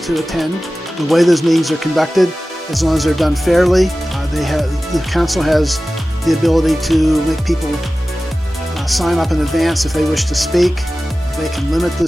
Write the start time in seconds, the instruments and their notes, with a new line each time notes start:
Already playing: detuned saw bass B1, supersaw synth D4 F#4 A4 B4 D5, riser
0.17 clap, open hi-hat
0.28 detuned saw bass B1, grand piano F#3 A3 B3 E4, supersaw synth D4 F#4 A4 B4 C#5, closed hi-hat
0.40 kick, clap, closed hi-hat
0.52 grand piano F#3 A3 B3 D4, closed hi-hat
0.64 detuned saw bass B1, supersaw synth D4 F#4 A4 B4 C#5, clap, open hi-hat
0.75 closed hi-hat
0.86 detuned saw bass E2, grand piano E3 G3 B3 E4, supersaw synth B3 E4 G4 B4 E5, kick, clap, closed hi-hat
0.99 clap
1.10 detuned saw bass E2, supersaw synth B3 E4 G4 B4 E5, clap, open hi-hat
1.21 grand piano E3 G3 B3 E4, clap, closed hi-hat
1.33 kick, clap, closed hi-hat
1.45 detuned saw bass E2, supersaw synth B3 E4 G4 B4 F#5, clap
1.56 grand piano E3 G3 B3 E4, clap, open hi-hat
1.68 clap, closed hi-hat
1.80 supersaw synth B3 E4 G4 B4 E5
2.15 supersaw synth B3 E4 G4 B4 D5
2.50 supersaw synth B3 E4 G4 B4 D5
2.73 detuned saw bass D2, supersaw synth D4 A4, analog synth lead E5, kick, closed hi-hat, crash, sub drop, shaker
2.85 shaker
2.96 detuned saw bass D2, supersaw synth D4 E4 A4 D5 E5, analog synth lead E5, open hi-hat, shaker
3.08 closed hi-hat, shaker
3.19 kick, clap, closed hi-hat, shaker
3.31 detuned saw bass D2, supersaw synth D4 E4 A4 D5 F#5, analog synth lead F#5, shaker
3.43 open hi-hat, shaker
3.54 closed hi-hat, shaker
3.66 detuned saw bass D2, supersaw synth D4 E4 A4 E5, analog synth lead E5, kick, closed hi-hat, shaker
3.78 shaker
3.89 open hi-hat, shaker
4.01 detuned saw bass D2, supersaw synth D4 E4 A4 D5 E5, analog synth lead E5, closed hi-hat, shaker
4.12 kick, clap, closed hi-hat, shaker
4.24 closed hi-hat, shaker
4.36 detuned saw bass D2, supersaw synth D4 E4 A4 D5 E5, analog synth lead E5, open hi-hat, shaker
4.48 closed hi-hat, shaker
4.59 detuned saw bass A1, supersaw synth C#4 E4 A4 C#5 E5, analog synth lead E5, kick, closed hi-hat, shaker
4.71 shaker
4.82 detuned saw bass A1, supersaw synth C#4 E4 A4 C#5 E5, analog synth lead E5, open hi-hat, shaker
4.94 closed hi-hat, shaker
5.05 kick, clap, closed hi-hat, shaker
5.17 detuned saw bass A1, supersaw synth C#4 E4 A4 C#5 F#5, analog synth lead F#5, shaker
5.29 open hi-hat, shaker
5.41 closed hi-hat, shaker
5.52 detuned saw bass A1, supersaw synth C#4 E4 A4 C#5 E5, analog synth lead E5, kick, closed hi-hat, shaker
5.64 shaker
5.75 open hi-hat, shaker
5.87 detuned saw bass A2, supersaw synth C#4 E4 A4 C#5 E5, analog synth lead E5, closed hi-hat, shaker
5.98 kick, clap, closed hi-hat, shaker
6.10 closed hi-hat, shaker
6.22 detuned saw bass A2, supersaw synth C#4 E4 A4 C#5 E5, analog synth lead E5, open hi-hat, shaker
6.34 closed hi-hat, shaker
6.45 detuned saw bass B1, supersaw synth D4 F#4 A4 B4 D5, analog synth lead D5, kick, closed hi-hat, shaker
6.58 shaker
6.68 detuned saw bass B1, supersaw synth D4 F#4 A4 B4 D5, analog synth lead D5, open hi-hat, shaker
6.80 closed hi-hat, shaker
6.92 kick, clap, closed hi-hat, shaker
7.03 detuned saw bass B1, supersaw synth D4 F#4 A4 B4 E5, analog synth lead E5, shaker
7.15 open hi-hat, shaker
7.27 closed hi-hat, shaker
7.38 detuned saw bass B1, supersaw synth D4 F#4 A4 B4 D5, analog synth lead D5, kick, closed hi-hat, shaker
7.51 shaker
7.62 open hi-hat, shaker
7.73 detuned saw bass B1, supersaw synth D4 F#4 A4 B4 C#5, analog synth lead C#5, closed hi-hat, shaker
7.85 kick, clap, closed hi-hat, shaker
7.96 closed hi-hat, shaker
8.08 detuned saw bass B1, supersaw synth D4 F#4 A4 B4 C#5, analog synth lead C#5, open hi-hat, shaker
8.20 closed hi-hat, shaker
8.31 detuned saw bass E2, supersaw synth B3 G4, analog synth lead E5, kick, closed hi-hat, shaker
8.43 shaker
8.54 detuned saw bass E2, supersaw synth B3 E4 G4 B4 E5, analog synth lead E5, open hi-hat, shaker
8.66 closed hi-hat, shaker
8.78 kick, clap, closed hi-hat, shaker
8.89 detuned saw bass E2, supersaw synth B3 E4 G4 B4 F#5, analog synth lead F#5, shaker
9.01 open hi-hat, shaker
9.13 closed hi-hat, shaker
9.24 detuned saw bass E2, supersaw synth B3 E4 G4 B4 E5, analog synth lead E5, kick, closed hi-hat, shaker
9.36 shaker
9.47 clap, open hi-hat, shaker
9.59 detuned saw bass E2, supersaw synth B3 E4 G4 B4 D5, analog synth lead D5, closed hi-hat, shaker
9.70 kick, clap, closed hi-hat, shaker
9.82 closed hi-hat, shaker
9.94 detuned saw bass E2, supersaw synth B3 E4 G4 B4 D5, analog synth lead D5, open hi-hat, shaker
10.06 closed hi-hat, shaker
10.17 detuned saw bass D2, supersaw synth D4 E4 A4 D5 E5, analog synth lead E5, kick, closed hi-hat, ride, shaker
10.30 shaker
10.40 detuned saw bass D2, supersaw synth D4 E4 A4 D5 E5, analog synth lead E5, open hi-hat, ride, shaker
10.52 closed hi-hat, shaker
10.64 kick, clap, closed hi-hat, ride, shaker
10.75 detuned saw bass D2, supersaw synth D4 E4 A4 D5 F#5, analog synth lead F#5, shaker
10.87 open hi-hat, ride, shaker
10.99 closed hi-hat, shaker
11.10 detuned saw bass D2, supersaw synth D4 E4 A4 D5 E5, analog synth lead E5, kick, closed hi-hat, ride, shaker
11.22 shaker
11.34 open hi-hat, ride, shaker
11.45 detuned saw bass D2, supersaw synth D4 E4 A4 D5 E5, analog synth lead E5, closed hi-hat, shaker
11.56 kick, clap, closed hi-hat, ride, shaker
11.68 closed hi-hat, shaker
11.80 detuned saw bass D2, supersaw synth D4 E4 A4 D5 E5, analog synth lead E5, open hi-hat, ride, shaker
11.92 closed hi-hat, shaker